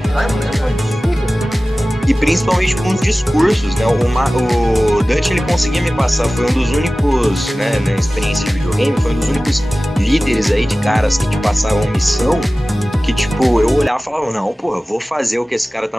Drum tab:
CC |----------------|----------------|----------------|----------------|
HH |x-oxx-oxx-oxx-ox|x-oxx-oxx-oxx-ox|x-oxx-oxx-oxx-ox|x-oxx-oxx-oxx-ox|
TB |x-x-x-x-x-x-x-x-|x-x-x-x-x-x-x-x-|x-x-x-x-x-x-x-x-|x-x-x---x-xxxxx-|
CP |----x-------x---|----x-------x---|----x-------x---|----x-------x---|
SD |-o--oo------oo--|-o--o-------o---|-o--oo------ooo-|oo--o-----ooooo-|
T2 |-----o---o------|-----o----o----o|-----o---o------|-----o----o----o|
BD |o---o---o---o---|o---o---o---o---|o---o---o---o---|o---o---o-------|

CC |x---------------|----------------|----------------|
HH |x-oxx-oxx-oxx-ox|x-oxx-oxx-oxx-ox|x-oxx-oxx-oxx-ox|
TB |x-x-x-x-x-x-x-x-|x-x-x-x-x-x-x-x-|x-x-x-x-x-x-x-x-|
CP |----x-------x---|----x-------x---|----x-------x---|
SD |-o--oo------oo--|-o--o-------o---|-o--oo------oo--|
T2 |-----o---o------|-----o----o----o|-----o---o------|
BD |o---o---o---o---|o---o---o---o---|o---o---o---o---|